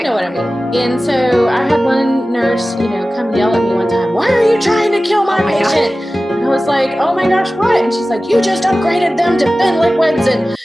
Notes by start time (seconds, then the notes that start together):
Already playing: F3 G#3 C#4 F4
0.36 A#2 F3 G#3 C#4 F4
0.74 A#2 F3 G#3 C#4 F4
1.30 A#2 F#3 A#3 C#4 F#4
1.70 A#4
1.84 A#3 C#4 F4
2.40 A#2 F#3 A#3 C#4 F4
2.76 F#3 A#3 C#4 F4 G#4
3.33 A#2 F#3 A#3 C#4 F4 F#4
3.54 A#4
3.69 A#2 F#3 A#3 C#4 F4
3.91 A#4
4.24 C#3 F3 G#3 C#4 F4
4.29 G#4
4.66 F4
4.80 G#3 C#4 F4
5.37 C#3 F3 G#3 C#4 F4 G#4
5.73 F3 G#3 C#4 F4 A#4
6.14 G#4
6.29 C#3 F3 G#3 C#4 F4
6.66 C#3 F3 G#3 C#4 F4
7.21 D#3 A#3 C#4 F#4
7.62 A#4
7.76 A#3 C#4 F#4
8.31 D#3 A#3 C#4 F#4
8.40 G#4
8.67 D#3 A#3 C#4 F#4
8.72 G#4
9.23 D#3 A#3 C#4 F#4
9.46 A#4
9.60 D#3 A#3 C#4 F#4
9.83 A#4
10.16 A#2 F3 G#3 C#4 F4 G#4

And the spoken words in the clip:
you know what I mean. And so I had one nurse, you know, come yell at me one time, why are you trying to kill my, oh my patient? God and I was like, oh my gosh, what? And she's like, you just upgraded them to thin liquids and